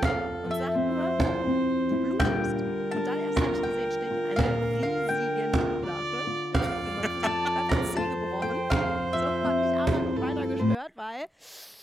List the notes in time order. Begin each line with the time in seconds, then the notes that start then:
Already playing: F3 A4
0.02 F2 F5, cajon bass, cajon slap
0.25 cajon slap
0.46 F3
0.51 E5
0.62 cajon slap
0.74 C4 C5
1.19 E4, cajon bass, cajon slap
1.34 cajon slap
1.47 C4
1.92 E4, cajon slap
2.14 C5
2.19 A#2 D3 G3 D4 F4 A#4 G5, cajon bass, cajon slap
2.43 cajon slap
2.65 D3
2.80 cajon slap
2.91 D4 A5
3.36 F4 A#5, cajon bass, cajon slap
3.52 cajon slap
3.63 D4 G5
4.10 F4, cajon slap
4.36 A#2 F5, cajon bass, cajon slap
4.61 cajon slap
4.82 D3 F5
4.97 cajon slap
5.09 D4 G5
5.54 F4, cajon bass, cajon slap
5.81 D4 D5, cajon slap
6.27 F4
6.54 F2 D5 F5, cajon bass, cajon slap
6.78 cajon slap
6.98 F3
7.14 cajon slap
7.24 A4 A5
7.69 A#5, cajon bass, cajon slap
7.86 cajon slap
7.96 A4 C5 A5
8.42 A4 G5, cajon slap
8.70 F2 F5, cajon bass, cajon slap
8.94 cajon slap
9.13 F3 E5
9.30 cajon slap
9.43 C4
9.87 E4, cajon bass, cajon slap
10.02 cajon slap
10.16 G2 A4
10.59 A2 C5, cajon slap